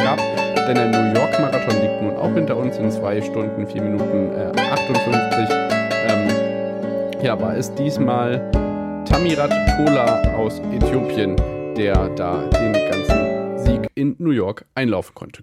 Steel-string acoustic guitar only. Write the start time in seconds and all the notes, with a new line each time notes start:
Already playing: A2 G3 C#4 G4
0.34 G3
0.54 A2
0.93 C#4
1.11 A2
1.49 G3
1.68 A2 G3 C#4 G4
2.24 A2 C#4
2.63 G3
2.83 A2
3.21 C#4
3.41 A2
3.78 G3
3.98 A2 G3 C#4 G4
4.53 A2 C#4
4.91 G3
5.10 A2
5.48 C#4
5.69 A2
6.07 G3
6.25 A2 G3 C#4 G4
6.82 A2 C#4
7.19 G3
7.39 A2
7.76 C#4
7.95 A2
8.33 G3
8.53 E2 G#3 D4 G#4
9.10 E2 B3
9.29 D4
9.48 G#3
9.68 E2
10.05 D4
10.26 E2
10.63 G#3
10.81 D3 C4 F#4
11.38 D3 F#4
11.76 C4
11.96 D3
12.33 F#4
12.52 D3
12.90 C4
13.09 A2 G3 C#4 G4
13.65 A2 C#4